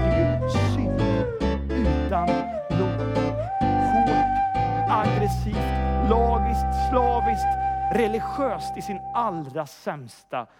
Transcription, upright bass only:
0.10 E1
0.54 G1
0.98 A1
1.26 muted upright bass stroke
1.41 C#2
1.84 D2
2.70 A1
3.61 G1
4.55 A1
5.02 B1
5.52 C2

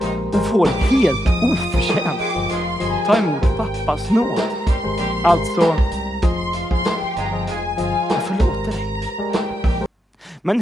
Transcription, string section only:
1.57 F4 F5
1.88 G4 G5
2.51 F4 F5
2.81 G#4 G#5
6.54 F4 F5
6.86 G4 G5
7.49 G#4 G#5
7.78 F4 F5

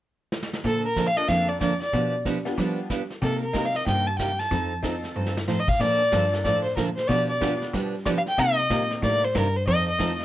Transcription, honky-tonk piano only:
1.16 A#3 D4 F4 A4
2.45 B3 D4 F4 G4
3.53 C4 D#4 G4 A#4
4.83 C4 D#4 F4 A4
6.12 A#3 D4 F4 A4
7.41 B3 D4 F4 G4
8.70 A#3 C4 D#4 G4
9.98 A3 C4 D#4 F4

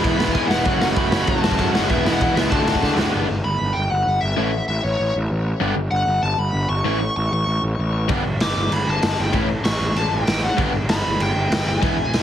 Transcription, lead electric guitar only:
0.00 B5
0.32 G#5
0.47 F#5
0.94 B5
1.24 A5
1.72 F#5
1.88 E5
2.12 F#5
2.35 E5
2.50 A5
3.44 B5
3.73 G5
3.90 F#5
4.21 E5
4.68 E5
4.83 C#5
5.91 F#5
6.23 A5
6.39 B5
6.69 C#6
7.17 C#6
7.33 C#6
8.42 D6
8.74 B5
8.89 A5
9.21 G5
9.64 C#6
9.97 A5
10.11 G5
10.43 F#5
10.89 B5
11.21 G5
11.68 G#5

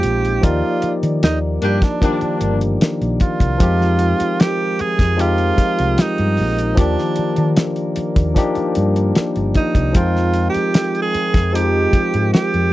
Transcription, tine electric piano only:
Already playing: F3 G#3 C4 D#4 F4
0.41 F3 A#3 D#4 G4 D5
2.01 D#3 F3 A#3 D4 G4
3.58 F3 G#3 C4 D#4
3.62 G4
5.16 F3 G#3 C4 D#4
5.20 G4
6.75 D#3 F3 A#3 D4 G4
8.34 F3 A#3 D4 D#4 G4
9.93 F3 G#3 C4 D#4 G5
11.52 F3 G#3 C4 D#4 G4

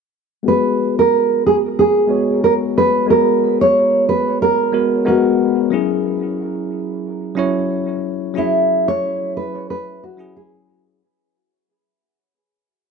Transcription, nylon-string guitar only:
0.48 B4
0.99 A#4
1.47 G#4
1.79 G#4
2.44 A#4
2.78 B4
3.10 A#4
3.61 C#5
4.09 B4
4.42 A#4
5.08 F#4
8.38 E4
8.88 C#5
9.37 B4
9.70 B4
10.04 F#4
10.37 G#4

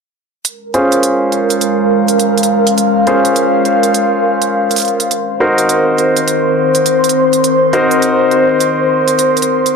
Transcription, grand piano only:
0.74 C#4 F4 G#4 C5
3.07 C#4 F4 G#4 C5
5.40 D#4 F#4 A#4 C5
7.73 D#4 F#4 A#4 C5

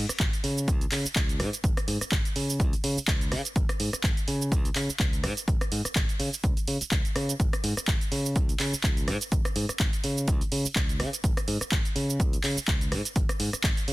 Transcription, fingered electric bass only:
0.09 muted fingered electric bass stroke
0.20 G#1
0.44 C#3
0.68 C#2
0.92 C#3
1.05 muted fingered electric bass stroke
1.16 C#2
1.40 G#2
1.64 G#1
1.77 muted fingered electric bass stroke
1.88 G#2
2.01 muted fingered electric bass stroke
2.12 G#1
2.36 C#3
2.60 C#2
2.73 muted fingered electric bass stroke
2.84 C#3
2.97 muted fingered electric bass stroke
3.08 C#2
3.32 C#3
3.56 G#1
3.80 G#2
3.93 muted fingered electric bass stroke
4.04 G#1
4.28 C#3
4.52 C#2
4.76 C#3
4.89 muted fingered electric bass stroke
5.00 C#2
5.24 G#2
5.48 G#1
5.61 muted fingered electric bass stroke
5.72 G#2
5.85 muted fingered electric bass stroke
5.96 G#1
6.20 C#3
6.44 C#2
6.68 C#3
6.81 muted fingered electric bass stroke
6.92 C#2
7.16 C#3
7.40 G#1
7.64 G#2
7.77 muted fingered electric bass stroke
7.88 G#1
8.12 C#3
8.36 C#2
8.60 C#3
8.73 muted fingered electric bass stroke
8.84 C#2
9.08 G#2
9.32 G#1
9.45 muted fingered electric bass stroke
9.56 G#2
9.69 muted fingered electric bass stroke
9.80 G#1
10.04 C#3
10.28 C#2
10.41 muted fingered electric bass stroke
10.52 C#3
10.65 muted fingered electric bass stroke
10.76 C#2
11.00 C#3
11.24 G#1
11.48 G#2
11.61 muted fingered electric bass stroke
11.72 G#1
11.96 C#3
12.20 C#2
12.44 C#3
12.57 muted fingered electric bass stroke
12.68 C#2
12.92 G#2
13.16 G#1
13.29 muted fingered electric bass stroke
13.40 G#2
13.53 muted fingered electric bass stroke
13.64 G#1
13.88 C#3

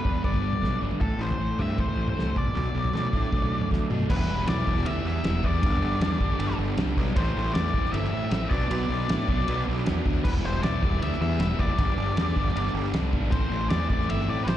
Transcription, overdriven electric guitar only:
Already playing: G3 B3
0.04 D4
0.23 B3
0.42 G3
0.61 B3
0.81 D4
1.01 A2
1.20 E3
1.40 A3
1.58 C4
1.78 A3
1.96 E3
2.16 A3
2.36 B2
2.54 B2
2.75 F#3
2.93 A3
3.13 D4
3.33 A3
3.52 F#3
3.70 A3
3.90 D4
4.09 E3 G3 B3 E4
4.47 E3 G3 B3 E4
4.66 E3 G3 B3 E4
4.85 E3 G3 B3 E4
5.24 E3 G3 B3 E4
5.43 E3 G3 B3 E4
5.62 G2 D3 G3 B3 D4
6.01 G2 D3 G3 B3 D4
6.20 G2 D3 G3 B3 D4
6.39 G2 D3 G3 B3 D4
6.77 G2 D3 G3 B3 D4
6.97 G2 D3 G3 B3 D4
7.16 A2 E3 A3 C4 E4
7.54 A2 E3 A3 C4 E4
7.73 A2 E3 A3 C4 E4
7.93 A2 E3 A3 C4 E4
8.32 A2 E3 A3 C4 E4
8.50 B2 F#3 B3 D4
8.70 B2 F#3 B3 D4
9.08 B2 F#3 B3 D4
9.28 B2 F#3 B3 D4
9.48 B2 F#3 B3 D4
9.86 B2 F#3 B3 D4
10.06 B2 F#3 B3 D4
10.25 E3 G3 B3 E4
10.63 E3 G3 B3 E4
10.82 E3 G3 B3 E4
11.02 E3 G3 B3 E4
11.40 E3 G3 B3 E4
11.59 E3 G3 B3 E4
11.79 G2 D3 G3 B3 D4
12.18 G2 D3 G3 B3 D4
12.36 G2 D3 G3 B3 D4
12.56 G2 D3 G3 B3 D4
12.94 G2 D3 G3 B3 D4
13.12 G2 D3 G3 B3 D4
13.32 A2 E3 A3 C4 E4
13.70 A2 E3 A3 C4 E4
13.89 A2 E3 A3 C4 E4
14.09 A2 E3 A3 C4 E4
14.47 A2 E3 A3 C4 E4

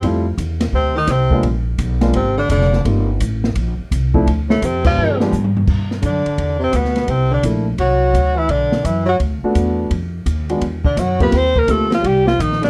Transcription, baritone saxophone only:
0.73 C3
0.95 D#3
1.08 C3
2.15 C3
2.38 D3
2.51 D3
4.49 A2
4.62 C3
4.84 F3
6.02 D3
6.59 C3
6.72 B2
7.08 C3
7.31 D3
7.80 F#3
8.35 E3
8.50 D3
8.84 E3
9.06 F#3
10.84 D3
10.97 F#3
11.21 B3
11.33 C4
11.56 A#3
11.68 A3
11.90 F3
12.02 G3
12.25 F3
12.39 D#3
12.61 D3

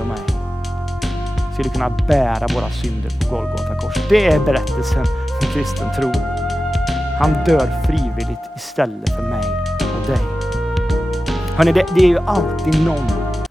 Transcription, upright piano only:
Already playing: F3 G#3 D#4 G5
4.30 F3 G#3 D#4 G4
6.13 F3 G#3 D#4 G#4
7.23 F3 G#3 D#4 G#4
9.79 F3 G#3 D#4 G4
10.89 F3 G#3 D#4 A#4
12.35 F3 G#3 D#4 G#4
12.43 A#4
13.08 F3 G3 D#4 G4
13.15 G#3

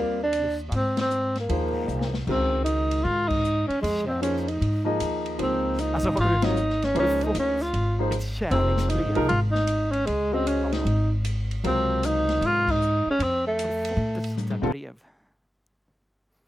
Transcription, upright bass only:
Already playing: D#2
0.71 G#2
1.49 D#2
1.88 C2
2.27 C#2
3.05 G#2
3.69 muted upright bass stroke
3.83 F2
4.61 G#2
5.00 D#2
5.39 C#2
6.03 G#2
6.17 G#1
6.95 C#2
7.35 D2
7.73 G#1
8.51 F1
9.04 G#1
9.17 C2
9.30 G#1
10.08 C#2
10.85 G#1
11.64 C#2
12.41 G#2
13.06 muted upright bass stroke
13.19 F2
13.97 A2
14.62 muted upright bass stroke

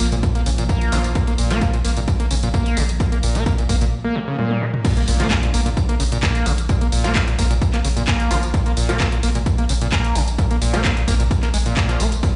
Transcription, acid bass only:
0.12 A#2
0.35 A#3
0.46 C#3
0.58 A#2
0.69 A#3
0.92 C#3
1.15 A#2
1.28 A#3
1.38 A#2
1.51 A#3
1.62 A#3
1.73 A#2
1.85 A#3
1.97 A#2
2.20 A#3
2.31 C#3
2.43 A#2
2.54 A#3
2.77 C#3
3.00 A#2
3.12 A#3
3.23 A#2
3.35 A#3
3.46 A#3
3.58 A#2
3.69 A#3
3.81 A#2
4.04 A#3
4.15 A#2
4.27 C#3
4.38 A#2
4.61 A#3
4.85 A#2
4.97 A#3
5.08 A#2
5.20 A#3
5.31 A#3
5.43 A#2
5.54 A#3
5.66 A#2
5.89 A#3
6.00 C#3
6.12 A#2
6.23 A#3
6.46 C#3
6.69 A#2
6.81 A#3
6.92 A#2
7.04 A#3
7.15 A#3
7.27 A#2
7.38 A#3
7.50 A#2
7.73 A#3
7.84 C#3
7.97 A#2
8.08 A#3
8.31 C#3
8.54 A#2
8.66 A#3
8.77 A#2
8.89 A#3
9.00 A#3
9.12 A#2
9.23 A#3
9.35 A#2
9.58 A#3
9.69 C#3
9.81 A#2
9.92 A#3
10.15 C#3
10.38 A#2
10.50 A#3
10.61 A#2
10.74 A#3
10.84 A#3
10.96 A#2
11.08 A#3
11.20 A#2
11.43 A#3
11.54 G#3
11.66 A#2
11.77 A#2
12.00 A#3
12.23 A#2

